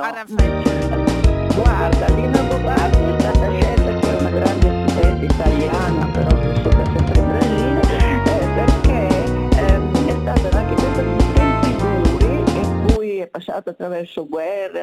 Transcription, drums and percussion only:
0.39 kick medium
0.39 closed hi-hat medium
0.65 snare loud
0.65 closed hi-hat medium
0.82 closed hi-hat medium
1.07 snare loud
1.07 closed hi-hat medium
1.24 kick loud
1.24 closed hi-hat medium
1.50 snare medium
1.50 closed hi-hat medium
1.66 kick medium
1.66 closed hi-hat medium
1.92 kick medium
1.92 snare loud
1.92 closed hi-hat medium
2.08 kick medium
2.08 closed hi-hat medium
2.34 snare loud
2.34 closed hi-hat medium
2.51 closed hi-hat medium
2.77 snare loud
2.77 closed hi-hat medium
2.94 kick loud
2.94 closed hi-hat medium
3.20 snare medium
3.20 closed hi-hat medium
3.35 kick medium
3.35 closed hi-hat medium
3.61 kick medium
3.61 snare loud
3.61 closed hi-hat medium
3.77 kick medium
3.77 closed hi-hat medium
4.02 snare loud
4.02 closed hi-hat medium
4.19 closed hi-hat medium
4.46 snare loud
4.46 closed hi-hat medium
4.62 kick loud
4.62 closed hi-hat medium
4.88 snare medium
4.88 closed hi-hat medium
5.03 kick medium
5.03 closed hi-hat medium
5.30 kick medium
5.30 snare loud
5.30 closed hi-hat medium
5.46 kick medium
5.46 snare medium
5.59 snare soft
5.72 snare medium
5.80 snare soft
5.88 high tom medium
6.01 high tom medium
6.15 high tom medium
6.22 mid tom medium
6.29 kick loud
6.29 mid tom medium
6.43 mid tom medium
6.56 mid tom medium
6.65 mid tom medium
6.72 kick medium
6.72 mid tom medium
6.86 floor tom medium
6.99 floor tom medium
7.07 floor tom medium
7.15 kick medium
7.15 closed hi-hat medium
7.41 snare loud
7.41 closed hi-hat medium
7.58 closed hi-hat medium
7.83 kick medium
7.83 snare medium
7.83 closed hi-hat medium
8.00 kick loud
8.00 closed hi-hat medium
8.26 snare loud
8.26 closed hi-hat medium
8.42 closed hi-hat medium
8.68 kick medium
8.68 snare loud
8.68 closed hi-hat medium
8.84 kick medium
8.84 closed hi-hat medium
9.10 snare loud
9.10 closed hi-hat medium
9.26 closed hi-hat medium
9.52 kick medium
9.52 snare loud
9.52 closed hi-hat medium
9.68 kick loud
9.68 closed hi-hat medium
9.95 snare medium
9.95 closed hi-hat medium
10.10 closed hi-hat medium
10.36 kick medium
10.36 snare loud
10.36 closed hi-hat medium
10.52 kick medium
10.52 closed hi-hat medium
10.77 snare loud
10.77 closed hi-hat medium
10.94 closed hi-hat medium
11.20 kick medium
11.20 snare loud
11.20 closed hi-hat medium
11.36 kick loud
11.36 closed hi-hat medium
11.63 snare medium
11.63 closed hi-hat medium
11.79 closed hi-hat medium
12.05 kick medium
12.05 snare loud
12.05 closed hi-hat medium
12.21 kick medium
12.21 closed hi-hat medium
12.46 snare loud
12.46 closed hi-hat medium
12.64 closed hi-hat medium
12.89 kick medium
12.89 snare loud
12.89 closed hi-hat medium

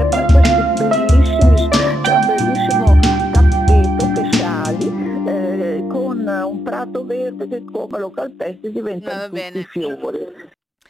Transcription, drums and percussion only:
0.12 closed hi-hat medium
0.29 kick medium
0.29 snare soft
0.29 closed hi-hat soft
0.45 snare medium
0.45 closed hi-hat medium
0.77 closed hi-hat medium
0.93 closed hi-hat soft
1.09 kick medium
1.09 closed hi-hat medium
1.26 closed hi-hat soft
1.41 kick medium
1.41 closed hi-hat medium
1.58 closed hi-hat soft
1.73 snare loud
1.73 closed hi-hat medium
2.06 closed hi-hat medium
2.23 closed hi-hat soft
2.38 closed hi-hat medium
2.55 closed hi-hat soft
2.71 closed hi-hat medium
2.87 kick medium
2.87 closed hi-hat soft
3.03 snare medium
3.03 closed hi-hat medium
3.20 closed hi-hat soft
3.35 kick medium
3.35 closed hi-hat medium
3.52 closed hi-hat soft
3.68 kick medium
3.68 closed hi-hat medium
3.84 closed hi-hat soft
4.00 closed hi-hat medium
4.16 closed hi-hat soft
4.33 snare loud
4.33 closed hi-hat medium
4.65 closed hi-hat medium
4.81 closed hi-hat soft

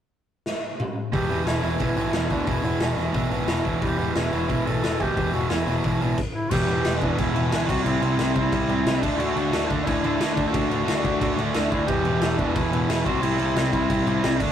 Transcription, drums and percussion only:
0.46 snare medium
0.80 mid tom medium
1.13 kick loud
1.13 open hi-hat medium
1.30 open hi-hat soft
1.47 snare loud
1.47 open hi-hat medium
1.63 open hi-hat medium
1.80 kick loud
1.80 open hi-hat medium
1.97 open hi-hat medium
2.13 snare loud
2.13 open hi-hat medium
2.30 kick medium
2.30 open hi-hat medium
2.47 kick loud
2.47 open hi-hat medium
2.65 open hi-hat soft
2.80 snare loud
2.80 open hi-hat medium
2.98 open hi-hat soft
3.14 kick loud
3.14 open hi-hat medium
3.31 open hi-hat medium
3.48 snare loud
3.48 open hi-hat medium
3.65 kick medium
3.65 open hi-hat medium
3.82 kick loud
3.82 open hi-hat medium
3.99 open hi-hat soft
4.15 snare loud
4.15 open hi-hat medium
4.33 open hi-hat soft
4.50 kick loud
4.50 open hi-hat medium
4.67 open hi-hat medium
4.84 snare loud
4.84 open hi-hat medium
5.00 kick medium
5.00 open hi-hat medium
5.17 kick loud
5.17 open hi-hat medium
5.34 open hi-hat soft
5.50 snare loud
5.50 open hi-hat medium
5.67 open hi-hat medium
5.84 kick loud
5.84 open hi-hat medium
6.01 open hi-hat soft
6.18 kick loud
6.18 crash medium
6.51 kick loud
6.51 crash loud
6.51 crash medium
6.68 crash medium
6.85 snare loud
6.85 crash medium
7.01 kick medium
7.01 crash medium
7.18 kick loud
7.18 crash medium
7.36 crash medium
7.52 snare loud
7.52 crash loud
7.69 kick loud
7.69 crash loud
7.86 crash medium
8.02 crash medium
8.19 snare loud
8.19 crash medium
8.36 kick medium
8.36 crash medium
8.52 kick loud
8.52 crash medium
8.69 crash medium
8.87 snare loud
8.87 crash medium
9.03 kick loud
9.03 crash loud
9.20 crash medium
9.37 crash medium
9.53 snare loud
9.53 crash medium
9.70 kick medium
9.70 crash medium
9.87 kick loud
9.87 crash medium
10.04 crash medium
10.21 snare loud
10.21 crash medium
10.37 kick medium
10.37 crash medium
10.54 kick loud
10.54 crash medium
10.71 crash medium
10.88 snare loud
10.88 crash medium
11.05 kick medium
11.05 crash medium
11.21 kick loud
11.21 crash medium
11.39 crash medium
11.54 snare loud
11.54 crash medium
11.72 kick medium
11.72 crash medium
11.88 kick loud
11.88 crash medium
12.05 crash medium
12.22 snare loud
12.22 crash medium
12.39 kick medium
12.39 crash medium
12.56 kick loud
12.56 crash medium
12.73 crash medium
12.90 snare loud
12.90 crash loud
13.06 kick loud
13.06 crash medium
13.23 crash loud
13.39 crash medium
13.56 snare loud
13.56 crash medium
13.73 kick medium
13.73 crash medium
13.90 kick loud
13.90 crash medium
14.07 crash medium
14.24 snare loud
14.24 crash medium
14.40 kick loud
14.40 crash loud

